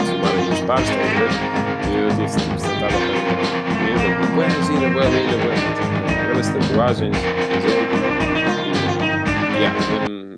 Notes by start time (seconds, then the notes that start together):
Already playing: F3 C4 F4 A#4
0.00 F4
0.23 F1 G4, snare, shaker
0.38 F4, floor tom
0.51 D#4, floor tom, shaker
0.77 G#1 G#2 D#3 G#3 C4 D#4 G#4, kick, floor tom, shaker
0.91 C4
1.03 G#1 A#3, shaker
1.16 floor tom
1.30 C2, snare, shaker
1.56 G#2, floor tom, mid tom, shaker
1.83 F1, kick, floor tom, shaker
2.10 G#1, mid tom, shaker
2.36 D#2, snare, shaker
2.50 floor tom
2.63 G4, floor tom, shaker
2.77 C2
2.89 F1 F3 C4 F4 A#4, kick, floor tom, shaker
2.93 F4
3.16 shaker
3.29 floor tom
3.43 snare, shaker
3.70 A3, floor tom, mid tom, shaker
3.83 C2
3.96 A#1 A#3, kick, floor tom, shaker
4.23 mid tom, shaker
4.40 C4
4.49 F1, snare, shaker
4.62 floor tom
4.76 C4, floor tom, shaker
5.01 G#1 G#2 D#3 G#3 C4 D#4 G#4, kick, floor tom, shaker
5.06 D#4
5.29 G#1, floor tom, shaker
5.41 floor tom
5.55 C2 D4, snare, shaker
5.81 G#2, floor tom, shaker
5.95 floor tom
6.08 F1 D#4, kick, floor tom, shaker
6.34 G#1, mid tom, shaker
6.61 D#2, snare, mid tom, shaker
6.74 mid tom
6.88 floor tom, shaker
7.01 G1
7.12 F1 F3 C4 F4 A#4, kick, floor tom, shaker
7.41 shaker
7.53 floor tom
7.67 C4, snare, shaker
7.93 D4, floor tom, mid tom, shaker
8.00 C4
8.08 C2 D4
8.20 A#1 D#4, kick, floor tom, shaker
8.26 D4
8.35 D#4
8.46 F4, mid tom, shaker
8.73 G1 G4, snare, shaker
8.86 F4, floor tom
8.99 D#4, floor tom
9.25 G#1 G#2 D#3 G#3 C4 D4 D#4 G#4, kick, floor tom, shaker
9.41 D4
9.53 G#1 C4
9.66 floor tom
9.79 C2, snare, shaker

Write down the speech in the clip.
a fumar aí os pares, estás a ver? E eu estive, tipo, sentado ao pé de uma miúda, bué gira, bué linda, bué, tipo, com grandes tatuagens nos ombros e, yeah, mesmo,